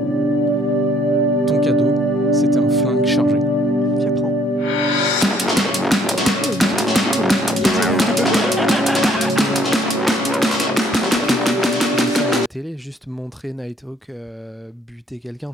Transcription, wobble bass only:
5.22 5.73 F#1 medium
5.74 6.25 F#1 loud
6.61 7.12 F#1 loud
7.13 7.64 F#1 loud
7.65 7.98 F#2 loud
8.00 8.50 F#1 medium
8.52 9.02 F#1 loud
9.38 9.89 F#1 loud
9.90 10.24 A1 loud
10.25 10.76 C#2 loud
10.77 11.28 G1 loud
11.29 11.80 G1 medium
12.16 12.46 G1 loud

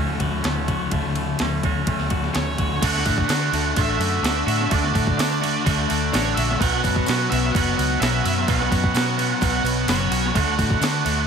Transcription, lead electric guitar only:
2.35 2.84 C#5 medium
2.84 3.80 F#5 loud
3.81 4.73 E5 loud
4.74 5.63 D5 medium
6.14 6.34 C#5 loud
6.35 6.60 E5 loud
6.59 7.32 F#5 loud
7.30 7.52 E5 loud
7.52 8.01 F#5 loud
8.00 8.24 E5 loud
8.26 8.49 E5 loud
8.50 9.42 F#5 loud
9.43 9.86 F#5 loud
9.89 10.37 C#5 medium
10.35 11.26 F#5 loud

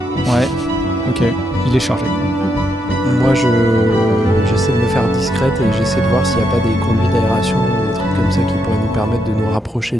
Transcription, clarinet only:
0.00 0.17 F#4 medium
0.16 1.51 E4 medium
1.52 2.91 D4 medium
2.90 3.94 B4 medium
3.92 4.24 G4 medium
4.25 5.29 A4 medium
5.28 5.64 B4 medium
5.62 6.71 C#5 loud
6.98 8.03 A4 medium
8.01 8.36 B4 medium
8.34 9.03 C#5 medium
9.37 9.57 A4 medium

